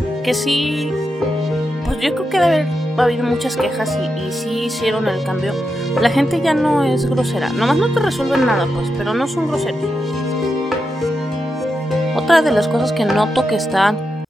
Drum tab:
SD |----------------o---------------|----------------o---------------|----------------o---------------|----------------oooo------------|

SD |----------------o---------------|----------------o---------------|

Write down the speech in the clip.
que sí, pues yo creo que debe haber habido muchas quejas y, y sí hicieron el cambio. La gente ya no es grosera. Nomás no te resuelven nada, pues, pero no son groseros. Otra de las cosas que noto que está